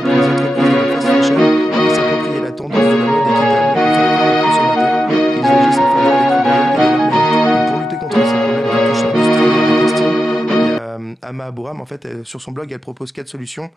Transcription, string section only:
X:1
M:4/4
L:1/16
Q:"Swing 16ths" 1/4=89
K:Ebm
V:1 name="String section"
[D,CFd]3 [D,CFd]3 [D,CFd]2 [E,B,Ge] z [E,B,Ge]4 z2 | [B,,B,Ad]3 [B,,B,Ad]3 [E,B,Ge]6- [E,B,Ge] z [E,B,Ge]2 | [D,CFd]3 [D,CFd]3 [D,CFd]2 [E,B,Ge] z [E,B,Ge]4 z2 | [B,,B,Ad]3 [B,,B,Ad]3 [E,B,Ge]6- [E,B,Ge] z [E,B,Ge]2 |]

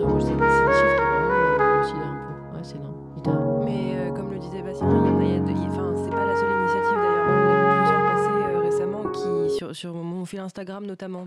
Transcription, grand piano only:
X:1
M:4/4
L:1/16
Q:"Swing" 1/4=50
K:Db
V:1 name="Grand piano"
B z12 z3 | z8 z2 B2 A2 G2 |]
V:2 name="Grand piano" clef=bass
[D,,D,F,_CE]8- [D,,D,F,CE]2 [D,E,B,D]6 | [G,,D,A,B,E]8 [D,G,A,D]8 |]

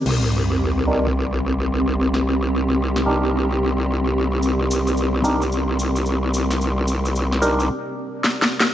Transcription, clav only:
X:1
M:4/4
L:1/8
Q:"Swing 16ths" 1/4=110
K:Cm
V:1 name="Clav"
z3 [DEGB] z4 | z3 [DEGB]4- [DEGB]- | [DEGB]3 [DEGB] z4 | z3 [DEGB] z4 |]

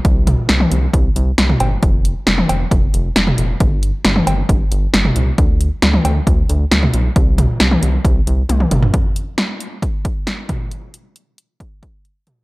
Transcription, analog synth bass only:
X:1
M:4/4
L:1/8
Q:1/4=135
K:C
V:1 name="Analog synth bass" clef=bass
C,,2 C,, C,, C,, C,, C,, G,,, | F,,,2 F,,, F,,, F,,, F,,, F,,, F,,, | G,,,2 G,,, G,,, G,,, G,,, G,,, C,, | D,,2 D,, D,, D,, D,, D,, B,,, |
C,,2 C,, C,, C,, C,, C,, G,,, | z8 | z8 |]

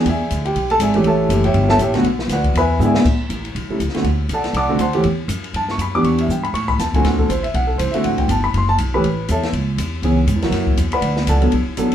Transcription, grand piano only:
X:1
M:4/4
L:1/16
Q:"Swing" 1/4=240
K:Amix
V:1 name="Grand piano"
[^Gde=g^g]6 [=G=g]4 [Aa]2 [^Gde^g]2 z2 | [Acea]6 [Gceg]4 [Acea]2 [Gceg]2 z2 | z4 [FBdf]4 [Be^gb]4 [^Gde=g^g]4 | z16 |
z4 [Adfa]4 [dfad']4 [=cfa=c']3 z | z8 a2 c'2 b2 d'2 | c'2 e2 g2 b2 c'2 b2 a2 ^g2 | f2 A2 =c2 e2 f2 A2 c2 e2 |
f2 g2 a2 b2 =c'2 a2 z2 [Bb]2- | [Bb]4 [Acea]2 z8 z2 | z12 z2 [Bdfb]2- | [Bdfb]4 [Adfa]2 z8 z2 |]
V:2 name="Grand piano"
z12 z2 [E,A,CG]2- | [E,A,CG]4 [E,A,CG]2 z8 [D,A,B,F]2 | z12 [D,^G,B,E]4 | z8 z2 [C,G,A,E]2 z2 [D,A,=CF]2 |
z8 z2 [D,A,=CF]2 z2 [E,A,^CG]2 | z12 z2 [E,B,DG]2- | [E,B,DG]4 z8 z2 [D,A,=CF]2- | [D,A,=CF]4 z8 z2 [D,A,CF]2- |
[D,A,=CF]4 z8 z2 [E,A,^CG]2 | z16 | [E,B,C^G]2 z4 [F,_B,EF]6 z4 | z6 [F,B,DA]2 z4 [F,B,DA]2 z2 |]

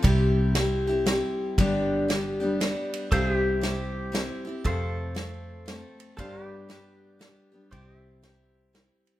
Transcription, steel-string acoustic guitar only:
X:1
M:3/4
L:1/8
Q:"Swing" 1/4=117
K:C
V:1 name="Steel-string acoustic guitar"
[C,G,CEG]2 [G,CEG] [CEG] [G,CEG]2 | [G,,D,G,B,DG]2 [G,B,DG] [G,B,DG] [G,B,DG]2 | [C,G,CEG]2 [G,CEG]2 [G,CEG] [CEG] | [F,,C,F,A,CA]2 [F,A,CA]2 [F,A,CA]2 |
[G,,D,G,B,DG]2 [G,B,DG]2 [G,B,DG] [G,B,DG] | [C,G,CEG]2 [G,CEG]2 [G,CEG]2 |]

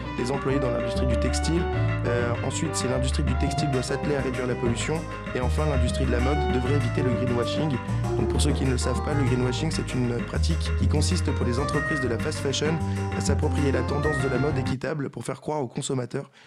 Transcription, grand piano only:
X:1
M:4/4
L:1/8
Q:1/4=195
K:Gphr
V:1 name="Grand piano"
[D,Dd] [G,G=B]2 [D,Dd]2 [G,GB]2 [D,Dd]- | [D,Dd] [^F,^F=A] [F,FA] [D,Dd]2 [F,FA] [D,Dd]2 | [D,Dd] [G,G=B]2 [D,Dd]2 [G,GB]2 [E,Ee]- | [E,Ee] [G,Gc] [G,Gc] [E,Ee]2 [G,Gc] [E,Ee]2 |
[E,Ee] [A,Ac]2 [E,Ee]2 [A,Ac]2 [D,Dd]- | [D,Dd] [^F,^F=A] [F,FA] [D,Dd]2 [F,FA] [D,Dd]2 | [D,Dd] [G,G=B]2 [D,Dd]2 [F,FA]2 [E,Ee] | [K:Eb] z [G,GB]2 [E,Ee]2 [G,GB] [E,Ee]2 |
[E,Ee]2 [A,Ac]2 [A,Ac] [A,Ac]2 [E,Ee]- | [E,Ee] [A,Ac]2 [E,Ee]2 [A,Ac] [E,Ee]2 | [D,Dd]2 [G,G=B]2 [G,GB] [G,GB]2 [C,Cc]- | [C,Cc] [F,FA]2 [C,Cc]2 [F,FA] [C,Cc]2 |]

